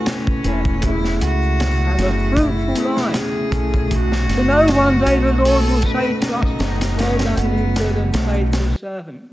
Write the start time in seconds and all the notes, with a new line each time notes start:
Already playing: A3 C#4 E4 F#4 A4 B4 G#5
0.05 C#4, snare, closed hi-hat, shaker
0.27 kick
0.44 E1 A3 C#4 E4 G#5, closed hi-hat, shaker
0.65 kick, shaker
0.80 A3 C#4, kick, closed hi-hat, shaker
0.85 E4 G#4
1.04 snare
1.21 C#2 F#4 F#5, closed hi-hat, shaker
1.42 shaker
1.60 snare, closed hi-hat, shaker
1.97 F#1 A3 C#4 E4 G#4, snare, closed hi-hat, shaker
2.19 shaker
2.37 E4, kick, closed hi-hat, shaker
2.74 A3 C#4 E4 G#4, closed hi-hat, shaker
2.96 snare, shaker
3.13 C#4 G#4, snare, closed hi-hat, shaker
3.50 B1 A3 C#4 E4 A4 G#5, kick, closed hi-hat, shaker
3.74 kick, shaker
3.87 A3 C#4 F#4, kick, closed hi-hat, shaker
3.93 D#4 F#4
4.12 snare
4.29 F#1, snare, closed hi-hat, shaker
4.50 shaker
4.67 snare, closed hi-hat, shaker
5.04 B1 A3 C#4 D#4 F#4, closed hi-hat, shaker
5.27 shaker
5.44 A4, open hi-hat, shaker
5.81 A3 C#4 D#4 F#4 B4, kick, closed hi-hat, shaker
6.03 shaker
6.21 C#4 D#4, snare, closed hi-hat, shaker
6.43 kick
6.58 F#1 A3 C#4 D#4, snare, closed hi-hat, shaker
6.62 F#4
6.81 snare, closed hi-hat, shaker
6.94 A3 C#4, shaker
6.99 C#4 D#4 F#4, snare, closed hi-hat
7.19 snare, closed hi-hat
7.36 F#1 B3 F#5, closed hi-hat, shaker
7.58 shaker
7.74 snare, closed hi-hat, shaker
8.12 B1 A3 C#4 D#4 F#4, snare, closed hi-hat, shaker
8.33 shaker
8.52 B3, snare, closed hi-hat, shaker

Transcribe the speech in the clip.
bear fruit, to have a fruitful life. To know one day the Lord will say to us, Well done, you good and faithful servant.